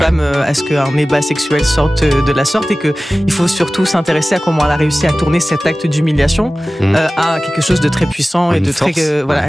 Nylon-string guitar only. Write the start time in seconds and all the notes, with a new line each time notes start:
0.06 D3
0.57 D4 F#4 A4
1.10 D4 F#4 A4
1.60 A3
2.10 D4 F#4 A4
2.59 D4 F#4 A4
3.11 G3
3.60 D4 G4 B4
4.11 D4 G4 B4
4.63 D3
5.13 D4 G4 B4
5.63 D4 G4 B4
6.17 E3
6.66 E4 G4 B4
7.17 E4 G4 B4
7.68 B2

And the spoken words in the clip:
femme euh, à ce qu'un ébat sexuel sorte euh, de la sorte et qu'il faut surtout s'intéresser à comment elle a réussi à tourner cet acte d'humiliation Mhm. euh, à quelque chose de très puissant et de très euh, voilà ouais.